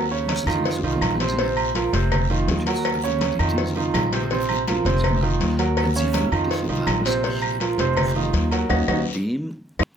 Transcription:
Already playing: upright bass D#2
0.11 grand piano C#3 C#4 C#5, high conga
0.28 cowbell, high conga, low agogo, short guiro
0.46 upright bass F2, grand piano D#3 D#4 F4, low agogo, short guiro, claves
0.65 cowbell, high conga, long guiro
0.83 upright bass C2, grand piano D#3 D#4 F4, high conga, low agogo
1.01 upright bass A#1, cowbell, high conga, low agogo, short guiro, claves
1.20 grand piano C3 C4 C5, cowbell, high conga, low agogo, short guiro
1.39 grand piano C3 C4 C5, cowbell, high conga, long guiro
1.57 high conga, low agogo, claves
1.75 grand piano F3 F4 A#4, cowbell, high conga, low agogo, short guiro
1.93 upright bass F1, grand piano C3 C4 C5, cowbell, high conga, short guiro
2.12 cowbell, high conga, low conga, low agogo, long guiro, claves
2.30 grand piano D#3 D#4 F4, high conga, low agogo
2.48 upright bass D#2, cowbell, high conga, low timbale, short guiro
2.66 grand piano F#3 F#4 A#4, cowbell, low agogo, short guiro
2.85 cowbell, high conga, low agogo, long guiro, claves
3.03 grand piano C#3 C#4 C#5, high conga
3.21 cowbell, high conga, low agogo, short guiro
3.39 upright bass F2, grand piano D#3 D#4 F4, low agogo, short guiro, claves
3.58 cowbell, high conga, long guiro
3.75 grand piano D#3 D#4 F4, high conga, low agogo
3.94 upright bass A#1, cowbell, high conga, low timbale, low agogo, short guiro, claves
4.12 grand piano C3 C4 C5, cowbell, high conga, low agogo, short guiro
4.30 grand piano C3 C4 C5, cowbell, high conga, long guiro
4.49 high conga, low agogo, claves
4.67 grand piano F3 F4 A#4, cowbell, high conga, low agogo, short guiro
4.85 upright bass F1, grand piano C3 C4 C5, cowbell, high conga, short guiro
5.04 cowbell, high conga, low conga, low agogo, long guiro, claves
5.22 grand piano D#3 D#4 F4, high conga, low agogo
5.40 upright bass D#2, cowbell, high conga, short guiro
5.59 grand piano F#3 F#4 A#4, cowbell, low agogo, short guiro
5.77 cowbell, high conga, low agogo, long guiro, claves
5.96 grand piano C#3 C#4 C#5, high conga
6.14 cowbell, high conga, low agogo, short guiro
6.32 upright bass F2, grand piano D#3 D#4 F4, low agogo, short guiro, claves
6.50 cowbell, high conga, long guiro
6.68 upright bass C2, grand piano D#3 D#4 F4, high conga, low agogo
6.87 upright bass A#1, cowbell, high conga, low timbale, low agogo, short guiro, claves
7.05 grand piano C3 C4 C5, cowbell, low agogo, short guiro
7.23 grand piano C3 C4 C5, cowbell, high conga, long guiro
7.42 high conga, low agogo, claves
7.60 grand piano F3 F4 A#4, cowbell, high conga, low agogo, short guiro
7.78 upright bass F1, grand piano C3 C4 C5, cowbell, high conga, short guiro
7.97 cowbell, high conga, low conga, low agogo, long guiro, claves
8.15 grand piano D#3 D#4 F4, high conga, low agogo
8.33 upright bass D#2, cowbell, high conga, short guiro
8.51 grand piano F#3 F#4 A#4, cowbell, low agogo, short guiro
8.69 upright bass D#2, grand piano C#4 D#4 F#4, cowbell, high conga, high timbale, long guiro, claves
8.88 upright bass D#2, grand piano C#4 D#4 F#4, cowbell, high conga, high timbale, long guiro, claves
9.79 upright bass F2, grand piano C4 D#4 F4, cowbell, high conga, high timbale, long guiro, claves

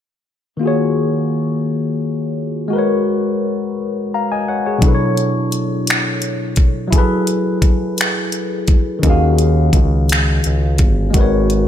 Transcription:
0.57 tine electric piano D#3 A#3 F4
0.63 tine electric piano F#4 G#4
0.67 tine electric piano C#5
2.68 tine electric piano G#3 F#4
2.73 tine electric piano A#4 B4
2.78 tine electric piano C#5
4.14 tine electric piano F5 A#5
4.32 tine electric piano D#5 G#5
4.48 tine electric piano C#5 F#5
4.66 tine electric piano G#4 C#5
4.78 tine electric piano B2 F#3 D4, kick, closed hi-hat
4.84 tine electric piano E4 A4
4.88 tine electric piano B4
4.95 tine electric piano C#5
5.17 closed hi-hat
5.52 closed hi-hat
5.87 finger snap, closed hi-hat
6.22 closed hi-hat
6.56 kick, closed hi-hat
6.88 tine electric piano F#3 E4
6.93 tine electric piano G#4 A4, kick, closed hi-hat
6.98 tine electric piano B4
7.27 closed hi-hat
7.62 kick, closed hi-hat
7.98 finger snap, closed hi-hat
8.32 closed hi-hat
8.68 kick, closed hi-hat
8.99 tine electric piano D#3 C#4
9.03 analog synth bass D#2, tine electric piano F4 G#4, kick, closed hi-hat
9.10 tine electric piano F#4 F5
9.38 closed hi-hat
9.73 analog synth bass C#2, kick, closed hi-hat
10.09 finger snap, closed hi-hat
10.44 analog synth bass C#2, closed hi-hat
10.78 analog synth bass G1, kick, closed hi-hat
11.10 tine electric piano G#3 F#4, kick, closed hi-hat
11.15 analog synth bass G#1, tine electric piano A#4 B4
11.21 tine electric piano C#5
11.50 closed hi-hat

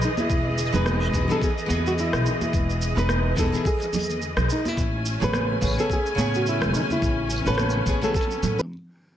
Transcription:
Already playing: string section E3 G#4 D#5
0.02 nylon-string guitar D#4, shaker
0.17 nylon-string guitar E4, high conga, shaker
0.30 upright bass E1, kick, shaker
0.58 shaker
0.73 upright bass E1, nylon-string guitar E3 B3 D#4 G#4 B4, low conga, shaker
0.86 cross-stick, high conga, shaker
1.12 upright bass E1, nylon-string guitar E3 B3 D#4 G#4, kick, shaker
1.28 nylon-string guitar E3 B3 D#4 G#4 A4, shaker
1.42 nylon-string guitar G#4, kick, shaker
1.58 shaker
1.66 upright bass E2, nylon-string guitar E3 B3 D#5, high conga
1.70 nylon-string guitar G#4, shaker
1.86 nylon-string guitar F#4, shaker
1.98 nylon-string guitar E4, shaker
2.13 upright bass B1, cross-stick, shaker
2.26 nylon-string guitar D#4, shaker
2.41 nylon-string guitar E4, high conga, shaker
2.53 upright bass E1, kick, shaker
2.70 shaker
2.82 shaker
2.95 upright bass E1, nylon-string guitar E3 B3 D#4 B4, shaker
3.09 cross-stick, high conga, shaker
3.36 upright bass E1, nylon-string guitar E3 B3 D#4 G#4 A4, kick, shaker
3.52 nylon-string guitar E3 B3 D#4 G#4, shaker
3.65 nylon-string guitar G#4, kick, shaker
3.82 shaker
3.93 upright bass E2, high conga, low conga, shaker
4.10 shaker
4.22 shaker
4.36 upright bass B1, cross-stick, low conga, shaker
4.50 nylon-string guitar D#4, shaker
4.65 nylon-string guitar E4, high conga, shaker
4.77 upright bass A1, string section A3 C#4 G#5, kick, shaker
5.06 shaker
5.20 upright bass A1, nylon-string guitar C#3 A3 B3 G#4, low conga, shaker
5.24 nylon-string guitar B4
5.33 cross-stick, high conga, shaker
5.61 upright bass A1, nylon-string guitar C#3 A3 B3 G#4, kick, shaker
5.77 nylon-string guitar C#3 A3 B3 G#4 A4, shaker
5.90 nylon-string guitar G#4, kick, shaker
6.06 shaker
6.15 upright bass A2, nylon-string guitar C#3 A3 B3, shaker
6.19 nylon-string guitar G#4, high conga
6.34 nylon-string guitar F#4, shaker
6.47 nylon-string guitar E4, shaker
6.61 upright bass E1, cross-stick, shaker
6.72 nylon-string guitar D#4 E4, shaker
6.90 nylon-string guitar E4, high conga, shaker
7.02 upright bass A1, string section B3, kick, shaker
7.30 shaker
7.46 upright bass A1, nylon-string guitar C#3 A3 B3 A4 B4, shaker
7.58 cross-stick, high conga, shaker
7.86 upright bass A1, nylon-string guitar C#3 A3 B3 G#4, kick, shaker
8.01 nylon-string guitar C#3 A3 B3 G#4 A4, shaker
8.14 nylon-string guitar A4, kick, shaker
8.31 shaker
8.43 upright bass A2, high conga, low conga, shaker

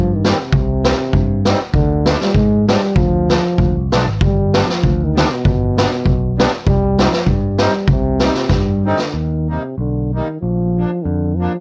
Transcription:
Already playing: picked electric bass G2, euphonium F3
0.15 euphonium D#3
0.25 accordion D#3 G3 C4, snare
0.40 euphonium C3
0.52 picked electric bass C2, kick
0.84 accordion D#3 G3 C4, snare
1.13 picked electric bass G2, kick
1.45 accordion D#3 G3 C4, snare
1.74 picked electric bass D2, euphonium D3, kick
2.06 accordion F3 G#3 D4, snare
2.20 euphonium G3, snare
2.35 picked electric bass G#2, euphonium G#3, kick
2.67 accordion F3 G#3 D4, euphonium G3, snare
2.96 picked electric bass D2, euphonium F3, kick
3.29 accordion F3 G#3 D4, snare
3.58 picked electric bass D2, kick
3.76 picked electric bass C2
3.92 picked electric bass B1, accordion F3 G#3 D4, snare
4.07 picked electric bass G#1
4.21 picked electric bass G1, euphonium G3, kick
4.53 accordion G3 B3 D4, snare
4.64 euphonium F3
4.69 snare
4.83 picked electric bass D2, kick
5.04 euphonium D#3
5.14 accordion G3 B3 D4, snare
5.31 euphonium B2
5.45 picked electric bass G1, kick
5.75 accordion G3 B3 D4, snare
6.05 picked electric bass B1, kick
6.38 accordion G3 B3 D4, snare
6.67 picked electric bass C2, euphonium G3, kick
6.99 accordion G3 C4 D#4, snare
7.07 euphonium F3
7.13 snare
7.26 picked electric bass G2, euphonium G3, kick
7.58 accordion G3 C4 D#4, snare
7.87 picked electric bass C2, euphonium C3, kick
8.20 accordion G3 C4 D#4, snare
8.34 snare
8.48 picked electric bass G2, euphonium G3, kick, snare
8.85 euphonium D3, accordion G3 C4 D#4
8.99 snare
9.14 picked electric bass D#2, euphonium D#3
9.49 euphonium C3, accordion G3 A#3 D#4
9.78 picked electric bass B1, euphonium D3
10.14 euphonium D#3, accordion G3 A#3 D#4
10.41 picked electric bass A#1, euphonium F3
10.76 accordion F3 A#3 D4
11.04 picked electric bass F2, euphonium D3
11.37 euphonium F3, accordion F3 A#3 D4

